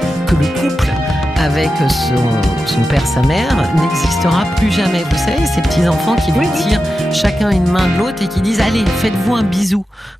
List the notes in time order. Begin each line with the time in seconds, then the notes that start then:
Already playing: G#3 C4 F4 C5
0.00 D#3 F3 G#3 C4 F4, muted clean electric guitar stroke, open hi-hat, low conga
0.16 F3, muted clean electric guitar stroke, closed hi-hat
0.28 F2, muted clean electric guitar stroke, kick, closed hi-hat, muted conga, high conga
0.41 C4 D#4 G#4, snare, closed hi-hat
0.54 F3 C4 D#4 G#4, closed hi-hat, high conga
0.68 muted clean electric guitar stroke, closed hi-hat
0.81 C2 C4 D#4 G#4 D#5 G5, kick, snare
0.94 muted clean electric guitar stroke, high tom
1.07 C#2, muted clean electric guitar stroke, mid tom, high conga, low conga
1.21 C4 D#4 G#4, floor tom
1.34 D#2 D#3 F3 G3 A#3 F4 G4 F5 G5, kick, closed hi-hat
1.46 muted clean electric guitar stroke, closed hi-hat
1.61 D#3 F3 G3 A#3, muted clean electric guitar stroke, closed hi-hat, high conga
1.65 F4 G#5
1.74 A#3 F4 G4, closed hi-hat
1.88 D#2, muted clean electric guitar stroke, kick, snare, muted conga
1.93 G5
2.02 A#3 F4 A#4, closed hi-hat
2.16 D#3 F3 G3 A#3 D#4, muted clean electric guitar stroke, closed hi-hat, low conga
2.21 F4 F5
2.29 D#3, muted clean electric guitar stroke, closed hi-hat
2.43 D#2, muted clean electric guitar stroke, kick, closed hi-hat, high conga
2.57 A#3 F4 G4, closed hi-hat
2.69 D#3 A#3 F4 G4, closed hi-hat
2.83 muted clean electric guitar stroke, closed hi-hat
2.97 C#2 A#3 F4 G4 A#5, kick, snare
3.11 muted clean electric guitar stroke, closed hi-hat
3.23 D#2, muted clean electric guitar stroke, kick, closed hi-hat, high conga, low conga
3.37 A#3 F4 G4, closed hi-hat
3.50 F2 D#3 F3 G#3 C4 D#4 F4 G#4 F5 G#5, kick, closed hi-hat, muted conga
3.64 muted clean electric guitar stroke, closed hi-hat
3.76 D#3 F3 G#3 C4 F4 C6, muted clean electric guitar stroke, closed hi-hat, high conga
3.90 C4 D#4 G#4, closed hi-hat
4.04 F2 A#5, kick, snare
4.16 C4 D#4 A#4, closed hi-hat
4.30 D#3 F3 G#3 C4 F4, muted clean electric guitar stroke, closed hi-hat, muted conga, low conga
4.44 F3, muted clean electric guitar stroke, closed hi-hat
4.57 F2, muted clean electric guitar stroke, kick, closed hi-hat, high conga
4.70 C4 D#4 G#4, snare, closed hi-hat
4.84 F3 C4 D#4 G#4, closed hi-hat, muted conga
4.98 muted clean electric guitar stroke, closed hi-hat
5.11 C2 C4 D#4 G#4 G#5, kick, snare, muted conga
5.15 F5
5.26 muted clean electric guitar stroke, closed hi-hat
5.38 C#2, muted clean electric guitar stroke, kick, closed hi-hat, high conga, low conga
5.51 C4 D#4 G#4, closed hi-hat
5.64 D#2 D#3 F3 G3 A#3 D#4 F4 D#5, kick, closed hi-hat
5.68 G4 D#5
5.78 muted clean electric guitar stroke, closed hi-hat
5.91 D#3 F3 G3 A#3 F4 G5, muted clean electric guitar stroke, closed hi-hat, muted conga, high conga
6.03 G4, closed hi-hat
6.08 A#3 F4
6.18 D#2, muted clean electric guitar stroke, kick, snare
6.29 closed hi-hat
6.34 A#3 F4 A#4
6.44 D#3 F3 G3 A#3 F5, muted clean electric guitar stroke, closed hi-hat, muted conga, low conga
6.48 E4
6.54 F4, closed hi-hat
6.60 D#3, muted clean electric guitar stroke
6.69 D#2, kick, closed hi-hat, high conga
6.74 D#5, muted clean electric guitar stroke
6.84 A#3 F4 G4, closed hi-hat
6.98 D#3 A#3 F4 G4, closed hi-hat
7.11 muted clean electric guitar stroke, closed hi-hat
7.25 C#2 A#3 F4 G4, kick, snare, muted conga
7.39 muted clean electric guitar stroke, closed hi-hat
7.51 D#2 F5, muted clean electric guitar stroke, kick, closed hi-hat, muted conga, high conga, low conga
7.66 A#3 F4 G4, closed hi-hat
7.78 F1 D#3 F3 G#3 C4 D#4 F4 G#4 F5, kick, snare, crash
8.59 F1 D#3 F3 G#3 C4 D#4 F4 C5, kick, snare
8.86 F1 D#3 F3 G#3 C4 D#4 F4 G#4 C5, kick, snare, crash
9.14 mid tom
9.27 mid tom
9.41 mid tom